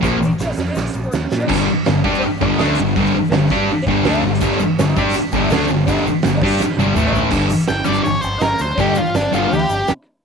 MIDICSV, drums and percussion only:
0, 0, Header, 1, 2, 480
1, 0, Start_track
1, 0, Key_signature, -2, "minor"
1, 0, Tempo, 365186
1, 32, Time_signature, 4, 2, 24, 8
1, 13076, End_track
2, 0, Start_track
2, 0, Title_t, "Drums"
2, 35, Note_on_c, 9, 36, 114
2, 50, Note_on_c, 9, 82, 89
2, 61, Note_on_c, 9, 38, 66
2, 167, Note_off_c, 9, 36, 0
2, 181, Note_off_c, 9, 82, 0
2, 192, Note_off_c, 9, 38, 0
2, 297, Note_on_c, 9, 82, 76
2, 411, Note_off_c, 9, 82, 0
2, 411, Note_on_c, 9, 82, 25
2, 524, Note_off_c, 9, 82, 0
2, 524, Note_on_c, 9, 82, 100
2, 537, Note_on_c, 9, 38, 67
2, 655, Note_off_c, 9, 82, 0
2, 662, Note_on_c, 9, 82, 28
2, 669, Note_off_c, 9, 38, 0
2, 746, Note_off_c, 9, 82, 0
2, 746, Note_on_c, 9, 82, 70
2, 772, Note_on_c, 9, 38, 65
2, 866, Note_off_c, 9, 82, 0
2, 866, Note_on_c, 9, 82, 28
2, 903, Note_off_c, 9, 38, 0
2, 988, Note_off_c, 9, 82, 0
2, 988, Note_on_c, 9, 82, 91
2, 1013, Note_on_c, 9, 38, 91
2, 1120, Note_off_c, 9, 82, 0
2, 1145, Note_off_c, 9, 38, 0
2, 1234, Note_on_c, 9, 82, 67
2, 1354, Note_off_c, 9, 82, 0
2, 1354, Note_on_c, 9, 82, 27
2, 1473, Note_off_c, 9, 82, 0
2, 1473, Note_on_c, 9, 82, 89
2, 1494, Note_on_c, 9, 38, 106
2, 1604, Note_off_c, 9, 82, 0
2, 1625, Note_off_c, 9, 38, 0
2, 1728, Note_on_c, 9, 82, 67
2, 1731, Note_on_c, 9, 38, 85
2, 1840, Note_off_c, 9, 82, 0
2, 1840, Note_on_c, 9, 82, 25
2, 1862, Note_off_c, 9, 38, 0
2, 1957, Note_on_c, 9, 49, 127
2, 1967, Note_on_c, 9, 36, 109
2, 1971, Note_off_c, 9, 82, 0
2, 2088, Note_off_c, 9, 49, 0
2, 2099, Note_off_c, 9, 36, 0
2, 2106, Note_on_c, 9, 38, 35
2, 2238, Note_off_c, 9, 38, 0
2, 2438, Note_on_c, 9, 46, 66
2, 2449, Note_on_c, 9, 38, 122
2, 2570, Note_off_c, 9, 46, 0
2, 2580, Note_off_c, 9, 38, 0
2, 2685, Note_on_c, 9, 36, 118
2, 2704, Note_on_c, 9, 38, 35
2, 2817, Note_off_c, 9, 36, 0
2, 2836, Note_off_c, 9, 38, 0
2, 2916, Note_on_c, 9, 46, 65
2, 3047, Note_off_c, 9, 46, 0
2, 3172, Note_on_c, 9, 36, 112
2, 3304, Note_off_c, 9, 36, 0
2, 3401, Note_on_c, 9, 46, 66
2, 3412, Note_on_c, 9, 38, 127
2, 3533, Note_off_c, 9, 46, 0
2, 3543, Note_off_c, 9, 38, 0
2, 3893, Note_on_c, 9, 36, 123
2, 3902, Note_on_c, 9, 46, 61
2, 4024, Note_off_c, 9, 36, 0
2, 4034, Note_off_c, 9, 46, 0
2, 4355, Note_on_c, 9, 46, 71
2, 4366, Note_on_c, 9, 38, 125
2, 4487, Note_off_c, 9, 46, 0
2, 4497, Note_off_c, 9, 38, 0
2, 4605, Note_on_c, 9, 36, 111
2, 4737, Note_off_c, 9, 36, 0
2, 4852, Note_on_c, 9, 46, 73
2, 4983, Note_off_c, 9, 46, 0
2, 5084, Note_on_c, 9, 36, 107
2, 5216, Note_off_c, 9, 36, 0
2, 5316, Note_on_c, 9, 46, 69
2, 5326, Note_on_c, 9, 38, 125
2, 5447, Note_off_c, 9, 46, 0
2, 5458, Note_off_c, 9, 38, 0
2, 5790, Note_on_c, 9, 49, 106
2, 5792, Note_on_c, 9, 82, 105
2, 5803, Note_on_c, 9, 36, 115
2, 5922, Note_off_c, 9, 49, 0
2, 5924, Note_off_c, 9, 82, 0
2, 5934, Note_off_c, 9, 36, 0
2, 5942, Note_on_c, 9, 38, 33
2, 6038, Note_on_c, 9, 82, 84
2, 6073, Note_off_c, 9, 38, 0
2, 6169, Note_off_c, 9, 82, 0
2, 6289, Note_on_c, 9, 46, 69
2, 6297, Note_on_c, 9, 82, 109
2, 6300, Note_on_c, 9, 38, 120
2, 6421, Note_off_c, 9, 46, 0
2, 6428, Note_off_c, 9, 82, 0
2, 6431, Note_off_c, 9, 38, 0
2, 6527, Note_on_c, 9, 82, 74
2, 6528, Note_on_c, 9, 36, 109
2, 6557, Note_on_c, 9, 38, 34
2, 6658, Note_off_c, 9, 82, 0
2, 6659, Note_off_c, 9, 36, 0
2, 6689, Note_off_c, 9, 38, 0
2, 6750, Note_on_c, 9, 82, 100
2, 6775, Note_on_c, 9, 46, 66
2, 6882, Note_off_c, 9, 82, 0
2, 6906, Note_off_c, 9, 46, 0
2, 6988, Note_on_c, 9, 82, 78
2, 7005, Note_on_c, 9, 36, 104
2, 7120, Note_off_c, 9, 82, 0
2, 7137, Note_off_c, 9, 36, 0
2, 7232, Note_on_c, 9, 82, 92
2, 7249, Note_on_c, 9, 46, 68
2, 7259, Note_on_c, 9, 38, 127
2, 7364, Note_off_c, 9, 82, 0
2, 7380, Note_off_c, 9, 46, 0
2, 7391, Note_off_c, 9, 38, 0
2, 7461, Note_on_c, 9, 82, 71
2, 7592, Note_off_c, 9, 82, 0
2, 7727, Note_on_c, 9, 46, 64
2, 7728, Note_on_c, 9, 36, 115
2, 7728, Note_on_c, 9, 82, 89
2, 7845, Note_on_c, 9, 38, 32
2, 7859, Note_off_c, 9, 46, 0
2, 7859, Note_off_c, 9, 82, 0
2, 7860, Note_off_c, 9, 36, 0
2, 7976, Note_on_c, 9, 82, 69
2, 7977, Note_off_c, 9, 38, 0
2, 8107, Note_off_c, 9, 82, 0
2, 8178, Note_on_c, 9, 46, 63
2, 8189, Note_on_c, 9, 38, 127
2, 8227, Note_on_c, 9, 82, 97
2, 8310, Note_off_c, 9, 46, 0
2, 8320, Note_off_c, 9, 38, 0
2, 8359, Note_off_c, 9, 82, 0
2, 8433, Note_on_c, 9, 36, 118
2, 8564, Note_off_c, 9, 36, 0
2, 8679, Note_on_c, 9, 38, 75
2, 8683, Note_on_c, 9, 82, 99
2, 8811, Note_off_c, 9, 38, 0
2, 8814, Note_off_c, 9, 82, 0
2, 8897, Note_on_c, 9, 48, 71
2, 8930, Note_on_c, 9, 82, 83
2, 9028, Note_off_c, 9, 48, 0
2, 9062, Note_off_c, 9, 82, 0
2, 9128, Note_on_c, 9, 45, 110
2, 9151, Note_on_c, 9, 82, 100
2, 9260, Note_off_c, 9, 45, 0
2, 9282, Note_off_c, 9, 82, 0
2, 9368, Note_on_c, 9, 43, 90
2, 9399, Note_on_c, 9, 82, 77
2, 9499, Note_off_c, 9, 43, 0
2, 9531, Note_off_c, 9, 82, 0
2, 9602, Note_on_c, 9, 49, 122
2, 9616, Note_on_c, 9, 36, 122
2, 9629, Note_on_c, 9, 82, 82
2, 9734, Note_off_c, 9, 49, 0
2, 9747, Note_off_c, 9, 36, 0
2, 9760, Note_off_c, 9, 82, 0
2, 9860, Note_on_c, 9, 82, 107
2, 9988, Note_off_c, 9, 82, 0
2, 9988, Note_on_c, 9, 82, 32
2, 10078, Note_on_c, 9, 46, 60
2, 10088, Note_on_c, 9, 38, 122
2, 10091, Note_off_c, 9, 82, 0
2, 10091, Note_on_c, 9, 82, 83
2, 10209, Note_off_c, 9, 46, 0
2, 10220, Note_off_c, 9, 38, 0
2, 10222, Note_off_c, 9, 82, 0
2, 10313, Note_on_c, 9, 82, 104
2, 10335, Note_on_c, 9, 38, 32
2, 10445, Note_off_c, 9, 82, 0
2, 10466, Note_off_c, 9, 38, 0
2, 10574, Note_on_c, 9, 46, 65
2, 10586, Note_on_c, 9, 82, 78
2, 10706, Note_off_c, 9, 46, 0
2, 10718, Note_off_c, 9, 82, 0
2, 10810, Note_on_c, 9, 82, 98
2, 10941, Note_off_c, 9, 82, 0
2, 11049, Note_on_c, 9, 82, 78
2, 11050, Note_on_c, 9, 46, 58
2, 11061, Note_on_c, 9, 38, 118
2, 11180, Note_off_c, 9, 82, 0
2, 11182, Note_off_c, 9, 46, 0
2, 11192, Note_off_c, 9, 38, 0
2, 11286, Note_on_c, 9, 82, 92
2, 11417, Note_off_c, 9, 82, 0
2, 11537, Note_on_c, 9, 36, 116
2, 11540, Note_on_c, 9, 46, 62
2, 11550, Note_on_c, 9, 82, 73
2, 11669, Note_off_c, 9, 36, 0
2, 11671, Note_off_c, 9, 46, 0
2, 11681, Note_off_c, 9, 82, 0
2, 11763, Note_on_c, 9, 82, 102
2, 11894, Note_off_c, 9, 82, 0
2, 11905, Note_on_c, 9, 82, 30
2, 12015, Note_on_c, 9, 46, 60
2, 12025, Note_off_c, 9, 82, 0
2, 12025, Note_on_c, 9, 38, 114
2, 12025, Note_on_c, 9, 82, 88
2, 12146, Note_off_c, 9, 46, 0
2, 12156, Note_off_c, 9, 38, 0
2, 12157, Note_off_c, 9, 82, 0
2, 12266, Note_on_c, 9, 82, 92
2, 12398, Note_off_c, 9, 82, 0
2, 12505, Note_on_c, 9, 46, 70
2, 12524, Note_on_c, 9, 82, 73
2, 12636, Note_off_c, 9, 46, 0
2, 12655, Note_off_c, 9, 82, 0
2, 12739, Note_on_c, 9, 82, 98
2, 12870, Note_off_c, 9, 82, 0
2, 12977, Note_on_c, 9, 82, 77
2, 12980, Note_on_c, 9, 46, 66
2, 12991, Note_on_c, 9, 38, 119
2, 13076, Note_off_c, 9, 38, 0
2, 13076, Note_off_c, 9, 46, 0
2, 13076, Note_off_c, 9, 82, 0
2, 13076, End_track
0, 0, End_of_file